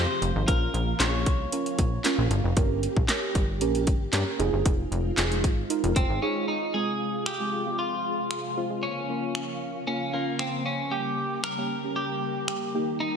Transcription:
0.00 0.46 C3 medium
0.00 2.53 F3 medium
0.00 0.46 G#3 medium
0.00 0.23 C4 medium
0.00 0.23 F4 medium
0.00 2.53 F4 medium
0.00 0.23 G4 medium
0.00 0.47 C5 loud
0.22 0.33 F1 medium
0.22 closed hi-hat medium
0.36 0.45 G#1 loud
0.48 4.36 C#3 medium
0.48 4.36 A#3 medium
0.48 0.76 C#4 medium
0.48 0.76 F4 medium
0.48 0.99 A#4 loud
0.48 0.76 A#4 medium
0.48 kick loud
0.48 closed hi-hat medium
0.74 0.94 A#1 medium
0.74 closed hi-hat medium
1.00 1.28 A#1 loud
1.00 1.28 C#4 medium
1.00 1.28 F4 medium
1.00 1.28 G#4 medium
1.00 2.27 C#5 loud
1.00 snare medium
1.00 clap loud
1.00 closed hi-hat loud
1.26 1.47 C2 medium
1.26 kick loud
1.26 closed hi-hat medium
1.52 1.80 C#4 medium
1.52 1.80 F4 medium
1.52 1.80 A#4 medium
1.52 closed hi-hat loud
1.66 closed hi-hat medium
1.79 1.99 A#1 medium
1.79 kick loud
1.79 closed hi-hat medium
2.04 2.32 C#4 loud
2.04 2.32 F4 medium
2.04 2.32 A#4 loud
2.04 snare medium
2.04 clap loud
2.04 closed hi-hat medium
2.19 2.28 A#1 medium
2.31 2.41 G1 medium
2.31 closed hi-hat medium
2.44 2.54 F1 loud
2.57 2.87 G1 loud
2.57 4.38 G3 medium
2.57 2.84 C#4 loud
2.57 4.38 G4 medium
2.57 2.84 G4 medium
2.57 2.85 A#4 loud
2.57 kick loud
2.57 closed hi-hat medium
2.83 closed hi-hat medium
2.97 3.06 A#1 medium
2.97 kick medium
3.08 3.36 C#4 medium
3.08 3.37 G4 medium
3.08 3.37 A#4 loud
3.08 snare medium
3.08 clap loud
3.08 closed hi-hat loud
3.35 3.63 G1 loud
3.35 kick loud
3.35 closed hi-hat medium
3.61 3.89 A#1 loud
3.61 3.89 C#4 medium
3.61 3.89 G4 medium
3.61 3.89 A#4 medium
3.61 closed hi-hat loud
3.75 closed hi-hat medium
3.87 4.07 G1 medium
3.87 kick loud
3.87 closed hi-hat medium
4.13 4.24 G2 loud
4.13 4.39 C#4 loud
4.13 4.40 G4 medium
4.13 4.40 A#4 loud
4.13 snare medium
4.13 clap loud
4.13 closed hi-hat medium
4.39 4.50 F1 loud
4.39 6.72 D#3 medium
4.39 6.72 G#3 medium
4.39 6.72 C4 medium
4.39 5.03 D#4 medium
4.39 5.03 F4 medium
4.39 6.72 F4 medium
4.39 5.03 G#4 loud
4.39 closed hi-hat medium
4.53 4.63 G1 medium
4.66 4.86 F1 loud
4.66 kick loud
4.66 closed hi-hat medium
4.92 5.12 F1 loud
4.92 closed hi-hat medium
5.17 5.46 F1 loud
5.17 5.45 D#4 medium
5.17 5.45 F4 medium
5.17 5.45 G#4 loud
5.17 snare medium
5.17 clap loud
5.17 closed hi-hat loud
5.32 closed hi-hat medium
5.44 5.64 G#1 loud
5.44 kick loud
5.44 closed hi-hat medium
5.70 5.97 D#4 medium
5.70 5.97 F4 medium
5.70 5.98 A#4 loud
5.70 closed hi-hat loud
5.84 5.93 F1 medium
5.84 closed hi-hat medium
5.96 6.07 F1 loud
5.96 6.22 C4 medium
5.96 kick loud
5.96 closed hi-hat medium
6.10 6.19 G#1 medium
6.22 6.48 C#4 medium
6.22 6.49 D#4 medium
6.22 6.49 F4 medium
6.22 6.50 G#4 loud
6.48 6.75 D#4 medium
6.74 8.81 C3 medium
6.74 10.88 F3 medium
6.74 8.81 G#3 medium
6.74 7.09 G#3 medium
6.74 7.09 C4 medium
6.74 8.81 F4 medium
6.74 7.09 F4 medium
6.74 7.26 G#4 medium
7.26 7.78 G4 medium
7.26 finger snap loud
7.40 7.53 G#3 medium
7.40 7.53 C4 medium
7.40 7.53 G#4 medium
7.66 8.14 G#3 medium
7.66 8.14 C4 medium
7.66 8.14 F4 medium
7.79 8.79 F4 medium
8.31 finger snap loud
8.57 8.64 G#3 medium
8.57 8.64 C4 medium
8.57 8.64 F4 loud
8.70 8.83 G#3 medium
8.70 8.83 C4 medium
8.70 8.83 F4 medium
8.83 12.70 C#3 medium
8.83 13.16 A#3 medium
8.83 9.83 C#4 medium
8.83 10.90 F4 medium
9.09 9.51 A#3 medium
9.09 9.51 C#4 medium
9.09 9.51 F4 medium
9.35 finger snap loud
9.87 10.02 A#3 medium
9.87 10.02 C#4 medium
9.87 10.12 C#4 medium
9.87 10.02 F4 medium
10.13 10.55 A#3 medium
10.13 10.40 A#3 medium
10.13 10.55 C#4 medium
10.13 10.55 F4 medium
10.39 10.65 C4 medium
10.39 finger snap loud
10.66 10.93 C#4 medium
10.91 12.73 G3 medium
10.91 11.26 A#3 medium
10.91 11.26 C#4 medium
10.91 11.40 G4 medium
10.91 11.26 G4 medium
10.91 12.73 G4 medium
11.44 11.96 A#4 loud
11.44 finger snap loud
11.58 11.71 A#3 medium
11.58 11.71 C#4 medium
11.58 11.71 G4 medium
11.84 12.31 A#3 medium
11.84 12.32 C#4 medium
11.84 12.32 G4 medium
11.96 12.96 G4 medium
12.48 finger snap medium
12.74 13.16 D#3 medium
12.74 13.16 G3 medium
12.74 13.16 A#3 medium
12.74 13.16 D#4 medium
12.74 13.16 G4 medium
12.74 13.16 G4 loud
13.00 13.16 D#4 medium

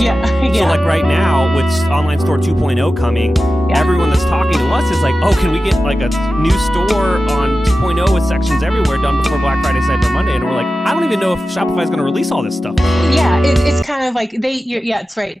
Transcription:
0.00 0.20 B1 loud
0.00 1.02 F#3 medium
0.00 1.03 A3 medium
0.00 0.67 C#4 medium
0.00 1.02 C#4 medium
0.00 1.02 E4 medium
0.00 0.77 F#4 medium
0.24 0.59 C#2 medium
0.63 0.98 F2 medium
0.63 1.06 D4 medium
1.01 2.21 E2 medium
1.01 1.93 G3 medium
1.01 1.93 B3 medium
1.01 1.94 D4 medium
1.01 2.20 E4 medium
1.01 1.94 F#4 medium
2.18 2.94 F#2 medium
2.18 2.58 B3 medium
2.18 2.59 D4 medium
2.18 2.59 F#4 medium
2.18 3.10 G4 medium
2.78 2.97 C#4 soft
2.78 2.97 A4 medium
2.98 3.33 D#2 medium
2.98 3.17 D4 medium
2.98 3.17 B4 medium
3.17 3.55 B3 soft
3.17 3.54 G4 medium
3.36 4.89 D2 loud
3.36 4.28 A3 medium
3.36 4.29 C#4 medium
3.36 4.29 E4 medium
3.36 4.30 F#4 medium
3.36 kick loud
3.36 closed hi-hat medium
3.75 3.95 F#4 medium
3.75 closed hi-hat soft
3.98 4.19 A4 medium
4.14 4.58 C#5 medium
4.14 kick medium
4.14 closed hi-hat medium
4.53 5.45 A3 medium
4.53 5.46 C#4 medium
4.53 5.47 E4 medium
4.53 5.47 F#4 medium
4.53 5.37 B4 loud
4.53 cross-stick loud
4.53 closed hi-hat medium
4.93 5.29 E2 medium
4.93 closed hi-hat soft
5.32 5.68 G#1 medium
5.32 5.73 A4 medium
5.32 kick medium
5.32 closed hi-hat medium
5.70 6.86 G1 loud
5.70 6.63 A3 medium
5.70 6.63 B3 medium
5.70 6.64 D4 medium
5.70 6.64 E4 medium
5.70 kick medium
5.70 closed hi-hat medium
6.12 6.33 E4 medium
6.12 closed hi-hat soft
6.32 6.53 G4 medium
6.50 6.92 B4 medium
6.50 kick medium
6.50 closed hi-hat medium
6.88 7.70 A1 loud
6.88 7.80 A3 medium
6.88 7.81 B3 medium
6.88 7.81 D4 medium
6.88 7.82 E4 medium
6.88 7.72 A4 medium
6.88 cross-stick loud
6.88 closed hi-hat medium
7.28 closed hi-hat soft
7.67 8.03 C2 medium
7.67 8.08 G4 medium
7.67 kick medium
7.67 closed hi-hat medium
8.07 9.60 B1 loud
8.07 8.99 F#3 medium
8.07 8.99 A3 medium
8.07 9.00 C#4 medium
8.07 9.00 E4 medium
8.07 kick medium
8.07 closed hi-hat medium
8.46 8.58 F#4 medium
8.46 closed hi-hat soft
8.70 8.90 A4 medium
8.85 9.29 G4 medium
8.85 kick medium
8.85 closed hi-hat medium
9.24 10.16 F#3 medium
9.24 10.17 A3 medium
9.24 10.17 C#4 medium
9.24 9.32 E4 medium
9.24 10.44 F#4 loud
9.24 cross-stick loud
9.24 closed hi-hat medium
9.33 10.21 F#4 medium
9.63 10.00 C#2 medium
9.63 closed hi-hat soft
10.02 10.38 C2 medium
10.02 kick medium
10.02 closed hi-hat medium
10.42 11.34 F#3 medium
10.42 11.34 A3 medium
10.42 11.35 C#4 medium
10.42 11.35 E4 medium
10.42 11.96 E4 medium
11.59 12.51 F#3 medium
11.59 12.52 A3 medium
11.59 12.52 C#4 medium
11.59 12.53 F#4 medium
12.76 13.82 E2 loud
12.76 12.83 F#3 medium
12.76 13.69 B3 medium
12.76 13.70 D4 medium
12.76 13.70 F#4 medium
12.76 kick loud
12.76 crash loud
12.82 13.23 E3 medium
12.82 13.72 G3 medium
13.17 closed hi-hat medium
13.21 13.82 D3 medium
13.56 kick loud
13.56 closed hi-hat medium

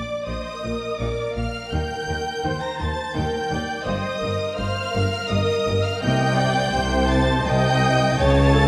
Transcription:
0.00 0.26 D5 medium
0.00 0.27 D5 medium
0.00 0.26 D6 loud
0.26 0.36 A#1 medium
0.26 0.35 A#2 medium
0.26 0.63 C5 medium
0.26 0.99 D#5 medium
0.26 0.98 D#6 loud
0.63 0.72 A#1 medium
0.63 0.71 A#2 medium
0.63 1.71 A#4 medium
0.99 1.08 A#1 medium
0.99 1.08 A#2 medium
0.99 1.36 D5 medium
0.99 1.36 D6 medium
1.35 1.45 A#1 medium
1.35 1.44 A#2 medium
1.35 1.72 F5 medium
1.35 1.72 F6 loud
1.72 1.80 D#2 medium
1.72 1.80 D#3 medium
1.72 2.42 A#4 medium
1.72 2.62 G5 medium
1.72 2.62 G6 loud
2.08 2.16 D#2 medium
2.08 2.16 D#3 medium
2.43 2.53 D#2 medium
2.43 2.51 D#3 medium
2.43 3.16 C5 medium
2.62 2.80 A#5 medium
2.62 2.80 A#6 loud
2.79 2.89 D#2 medium
2.79 2.87 D#3 medium
2.79 3.16 A5 loud
2.79 3.15 A6 loud
3.15 3.25 D#2 medium
3.15 3.23 D#3 medium
3.15 3.51 A#4 medium
3.15 3.85 G5 medium
3.15 3.86 G6 loud
3.50 3.59 D#2 medium
3.50 3.58 D#3 medium
3.50 3.87 D5 medium
3.85 3.95 G1 medium
3.85 3.93 G2 loud
3.85 4.22 C5 medium
3.85 4.58 D#5 medium
3.85 4.57 D#6 loud
4.22 4.31 G1 medium
4.22 4.30 G2 medium
4.22 4.58 A#4 medium
4.57 4.66 G1 medium
4.57 4.66 G2 medium
4.57 4.94 C5 medium
4.57 5.29 F5 loud
4.57 5.28 F6 loud
4.94 5.03 G1 loud
4.94 5.02 G2 medium
4.94 6.01 A#4 loud
5.30 5.39 G1 loud
5.30 5.38 G2 loud
5.30 5.83 D#5 loud
5.30 5.83 D#6 loud
5.66 5.75 G1 loud
5.66 5.74 G2 medium
5.83 6.01 F5 loud
5.83 6.01 F6 loud
6.00 6.65 C2 loud
6.00 6.64 C3 loud
6.00 6.36 D#5 loud
6.00 7.07 G5 loud
6.00 7.08 G6 loud
6.36 6.72 D5 loud
6.72 7.38 C2 loud
6.72 7.37 C3 loud
6.72 7.45 C5 loud
7.09 7.46 A5 loud
7.09 7.46 A6 loud
7.45 8.10 C2 loud
7.45 8.09 C3 loud
7.45 8.18 D#5 loud
7.45 8.18 G5 loud
7.45 8.19 G6 loud
8.18 8.67 C#2 loud
8.18 8.67 C#3 loud
8.18 8.54 C#5 loud
8.18 8.67 A5 loud
8.18 8.67 A6 loud
8.55 8.67 A4 loud

